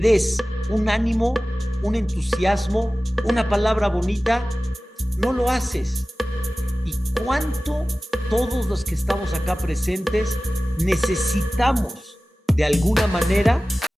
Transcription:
0.00 4.72 B1 medium
0.15 cabasa medium
0.28 cabasa soft
0.39 cross-stick loud
0.39 cabasa soft
0.63 cabasa medium
0.76 cabasa soft
0.88 cabasa soft
1.12 cabasa medium
1.25 cabasa soft
1.36 cross-stick medium
1.36 cabasa soft
1.60 cabasa medium
1.73 cabasa soft
1.84 cabasa soft
2.09 cabasa medium
2.22 cabasa soft
2.33 cross-stick medium
2.33 cabasa soft
2.57 cabasa medium
2.70 cabasa soft
2.81 cabasa soft
3.05 cabasa medium
3.18 cross-stick medium
3.18 cabasa soft
3.29 cross-stick loud
3.29 cabasa soft
3.54 cabasa medium
3.67 cabasa soft
3.78 cabasa soft
4.02 cabasa medium
4.15 cabasa medium
4.26 cross-stick loud
4.26 cabasa soft
4.51 cabasa medium
4.64 cabasa soft
4.75 cabasa soft
4.99 5.30 B1 medium
4.99 cabasa medium
5.12 cabasa soft
5.23 cross-stick loud
5.23 cabasa soft
5.36 5.66 B1 medium
5.47 cabasa medium
5.60 cabasa medium
5.71 6.03 B1 medium
5.71 cabasa soft
5.96 cabasa medium
6.09 cabasa medium
6.20 6.51 B1 medium
6.20 cross-stick loud
6.20 cabasa soft
6.44 cabasa medium
6.57 6.87 B1 loud
6.57 cabasa soft
6.68 cabasa soft
6.92 7.24 B1 loud
6.92 cabasa medium
7.05 cabasa medium
7.17 cross-stick loud
7.17 cabasa soft
7.29 7.60 B1 medium
7.41 cabasa medium
7.54 cabasa medium
7.65 7.96 B1 medium
7.65 cabasa soft
7.89 cabasa medium
8.02 cabasa medium
8.13 8.45 B1 medium
8.13 cross-stick loud
8.13 cabasa soft
8.38 cabasa medium
8.50 8.81 B1 medium
8.50 cabasa medium
8.62 cabasa soft
8.86 9.17 B1 loud
8.86 cabasa medium
8.99 cabasa medium
9.10 cross-stick loud
9.10 cabasa soft
9.23 9.53 B1 medium
9.35 cabasa loud
9.47 cabasa medium
9.58 9.90 B1 medium
9.58 cabasa soft
9.83 cabasa loud
9.96 cabasa medium
10.07 10.38 B1 medium
10.07 cross-stick loud
10.07 cabasa soft
10.31 cabasa loud
10.44 10.74 B1 loud
10.44 cabasa medium
10.55 cabasa soft
10.79 11.11 B1 loud
10.79 cabasa medium
10.92 cross-stick medium
10.92 cabasa medium
11.03 cross-stick loud
11.03 cabasa soft
11.17 11.47 B1 medium
11.28 cabasa loud
11.41 cabasa medium
11.52 11.83 B1 medium
11.52 cabasa soft
11.76 cabasa medium
11.89 cabasa medium
12.49 kick loud
12.49 cabasa soft
12.73 13.04 B1 loud
12.73 open hi-hat medium
12.73 mid tom medium
12.73 cabasa medium
12.86 cabasa medium
12.97 kick loud
12.97 cross-stick loud
12.97 clap loud
12.97 cabasa soft
13.10 13.41 B1 medium
13.22 cross-stick medium
13.22 open hi-hat loud
13.22 cabasa medium
13.35 cabasa medium
13.46 13.77 B1 medium
13.46 kick loud
13.46 cabasa soft
13.70 open hi-hat medium
13.70 cabasa medium
13.83 clap soft
13.83 cabasa medium

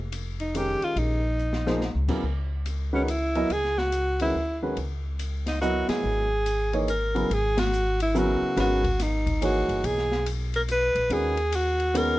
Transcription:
0.00 0.77 F1 medium
0.12 hi-hat pedal soft
0.12 ride medium
0.40 0.58 D#4 medium
0.40 ride soft
0.54 1.18 D#3 soft
0.54 1.19 G#3 soft
0.54 1.19 C#4 soft
0.54 1.19 G4 soft
0.54 0.86 G4 medium
0.54 1.19 A#4 medium
0.54 hi-hat pedal soft
0.54 ride medium
0.81 1.00 F4 medium
0.81 muted upright bass stroke soft
0.81 ride soft
0.96 1.91 A#1 medium
0.96 2.09 D#4 medium
0.96 ride soft
1.39 hi-hat pedal soft
1.53 snare soft
1.66 1.80 F3 medium
1.66 1.80 A#3 medium
1.66 1.80 D#4 medium
1.66 1.80 G#4 medium
1.66 1.80 C5 medium
1.66 snare medium
1.81 snare soft
1.95 2.08 C#2 medium
2.08 2.22 C#3 medium
2.08 2.22 F#3 soft
2.08 2.22 B3 soft
2.08 2.22 E4 medium
2.08 2.22 A#4 medium
2.08 kick medium
2.08 crash medium
2.23 3.46 C#2 medium
2.66 hi-hat pedal medium
2.66 ride medium
2.93 3.06 D#3 medium
2.93 3.06 G#3 medium
2.93 3.06 C#4 medium
2.93 3.06 F#4 medium
2.93 3.06 B4 medium
3.04 3.12 D#4 medium
3.08 3.54 E4 medium
3.08 hi-hat pedal soft
3.08 ride medium
3.35 3.49 F#3 medium
3.35 3.49 B3 medium
3.35 3.49 E4 medium
3.35 3.49 A#4 medium
3.35 3.49 D#5 medium
3.35 ride soft
3.50 4.30 C#2 medium
3.50 3.80 G#4 medium
3.50 ride medium
3.64 snare soft
3.78 4.20 F#4 medium
3.78 snare soft
3.92 hi-hat pedal soft
3.92 ride medium
4.19 4.33 D#3 medium
4.19 4.34 G#3 medium
4.19 4.34 C#4 soft
4.19 4.60 E4 medium
4.19 4.34 F#4 medium
4.19 4.34 B4 medium
4.19 ride medium
4.34 4.74 D2 medium
4.62 4.75 D#3 medium
4.62 4.75 G#3 soft
4.62 4.76 C#4 soft
4.62 4.76 F#4 soft
4.62 4.76 B4 medium
4.77 5.84 C#2 medium
4.77 ride soft
5.19 hi-hat pedal soft
5.19 ride medium
5.46 5.61 D#4 medium
5.46 snare soft
5.46 ride medium
5.61 6.25 F#3 medium
5.61 6.25 B3 medium
5.61 6.26 E4 medium
5.61 5.87 F#4 medium
5.61 6.26 A#4 medium
5.61 6.26 D#5 medium
5.61 hi-hat pedal medium
5.89 6.84 G#4 medium
5.89 muted upright bass stroke soft
5.89 snare medium
5.89 ride medium
6.04 7.26 G#1 medium
6.46 hi-hat pedal soft
6.46 ride medium
6.73 6.87 E3 medium
6.73 6.86 A#3 medium
6.73 6.87 D#4 medium
6.73 6.87 G#4 medium
6.73 6.87 C#5 medium
6.73 ride soft
6.88 7.35 A#4 medium
6.88 hi-hat pedal medium
6.88 ride medium
7.15 7.28 C#3 medium
7.15 7.28 F#3 soft
7.15 7.29 B3 medium
7.15 7.29 E4 medium
7.15 7.29 A#4 medium
7.15 ride soft
7.30 8.37 G#1 medium
7.30 ride medium
7.34 7.61 G#4 medium
7.57 8.01 F#4 medium
7.57 snare medium
7.57 ride medium
7.73 hi-hat pedal soft
8.00 8.19 E4 medium
8.00 ride medium
8.14 8.78 C#3 medium
8.14 8.79 F#3 medium
8.14 8.79 B3 medium
8.14 8.79 E4 medium
8.14 8.58 F#4 medium
8.14 8.79 A#4 medium
8.14 hi-hat pedal medium
8.42 muted upright bass stroke soft
8.57 9.64 G#1 medium
8.57 8.81 D#3 medium
8.57 8.81 G#3 medium
8.57 8.81 C#4 medium
8.57 8.81 F#4 medium
8.57 9.04 F#4 medium
8.57 8.81 B4 medium
8.57 snare soft
8.57 ride medium
8.84 kick medium
8.84 ride soft
8.99 9.43 D#4 medium
8.99 snare soft
8.99 hi-hat pedal medium
8.99 ride medium
9.27 kick medium
9.27 ride soft
9.41 10.05 E3 medium
9.41 10.05 A#3 soft
9.41 10.05 D#4 medium
9.41 9.88 F#4 medium
9.41 10.06 G#4 soft
9.41 10.06 C#5 medium
9.41 hi-hat pedal soft
9.41 ride medium
9.69 9.82 G1 medium
9.69 ride soft
9.84 10.91 B1 medium
9.84 10.27 G#4 loud
9.84 ride medium
9.98 snare soft
10.12 snare soft
10.26 hi-hat pedal soft
10.26 ride medium
10.54 10.62 A#4 medium
10.54 ride soft
10.68 11.15 B4 loud
10.68 hi-hat pedal medium
10.68 ride medium
10.95 11.09 A#1 medium
10.95 ride soft
11.10 12.19 D#2 medium
11.10 11.35 D#3 medium
11.10 11.35 G#3 soft
11.10 11.35 C#4 medium
11.10 11.35 F#4 medium
11.10 11.57 G#4 loud
11.10 11.35 B4 medium
11.10 ride medium
11.37 ride soft
11.52 11.99 F#4 medium
11.52 hi-hat pedal soft
11.52 ride medium
11.80 ride soft
11.94 12.19 D#3 medium
11.94 12.19 G#3 medium
11.94 12.19 B3 medium
11.94 12.19 C#4 medium
11.94 12.19 F#4 medium
11.94 12.19 A#4 medium
11.94 hi-hat pedal medium
11.94 ride medium

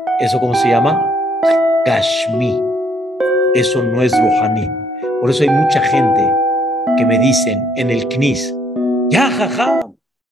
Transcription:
0.00 0.52 E4 soft
0.07 0.51 F#5 medium
0.53 1.39 E4 soft
0.53 1.39 G4 soft
0.53 1.39 G5 medium
1.43 4.09 E4 medium
1.43 3.17 E5 loud
2.33 3.19 F#4 soft
3.20 4.09 F#4 soft
3.20 4.09 C5 medium
4.13 5.90 D#4 medium
4.13 5.44 F#5 medium
5.02 5.89 F#4 soft
5.02 5.90 B4 soft
5.48 5.92 G5 medium
5.93 6.82 E4 medium
5.93 6.83 B4 soft
5.93 6.82 G5 medium
6.87 8.70 B3 soft
6.87 8.70 E5 medium
7.81 8.70 G4 soft
7.81 8.70 B4 soft
8.76 9.65 B3 soft
8.76 9.63 F#4 soft
8.76 9.63 D#5 soft
9.66 9.82 E4 soft
9.66 9.82 E5 medium

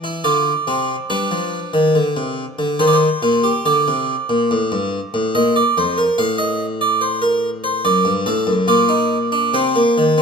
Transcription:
0.00 0.23 E3 medium
0.00 0.25 E4 medium
0.00 0.21 E5 medium
0.24 0.51 D3 medium
0.24 0.51 F4 medium
0.24 1.08 D5 medium
0.67 0.94 C3 medium
0.67 0.94 C4 medium
1.10 1.31 G3 medium
1.10 2.77 D4 medium
1.10 2.77 B4 medium
1.31 1.58 F3 medium
1.74 1.95 D#3 medium
1.95 2.16 D3 medium
2.17 2.43 C3 medium
2.59 2.80 D3 medium
2.79 3.07 D#3 medium
2.79 3.07 D#4 medium
2.79 2.87 C5 medium
2.88 2.95 D5 medium
2.93 3.63 C5 medium
3.22 3.49 A#2 medium
3.22 3.44 F4 medium
3.44 3.65 G4 medium
3.66 3.86 D3 medium
3.66 5.31 D5 medium
3.88 4.14 C3 medium
4.29 4.50 A#2 medium
4.51 4.71 A2 medium
4.72 4.98 G2 medium
5.14 5.34 A2 medium
5.35 5.61 A#2 medium
5.35 5.55 D#5 medium
5.56 5.76 D5 medium
5.77 6.03 F2 medium
5.77 5.98 C5 medium
5.98 6.18 A#4 medium
6.18 7.82 A2 medium
6.18 6.39 F5 medium
6.38 6.64 D#5 medium
6.81 7.01 D5 medium
7.01 7.22 C5 medium
7.22 7.48 A#4 medium
7.64 7.85 C5 medium
7.85 8.06 F#2 medium
7.85 8.11 D5 medium
8.05 8.26 G2 medium
8.26 8.47 A2 medium
8.26 8.53 A4 medium
8.47 8.68 F#2 medium
8.68 9.51 A#2 medium
8.68 8.89 F4 medium
8.68 9.52 D5 medium
8.89 9.16 D#4 medium
9.32 9.54 D4 medium
9.54 9.81 C3 medium
9.54 9.76 C4 medium
9.54 10.21 C5 medium
9.76 10.03 A#3 medium
9.98 10.21 D#3 medium
10.18 10.21 C4 medium

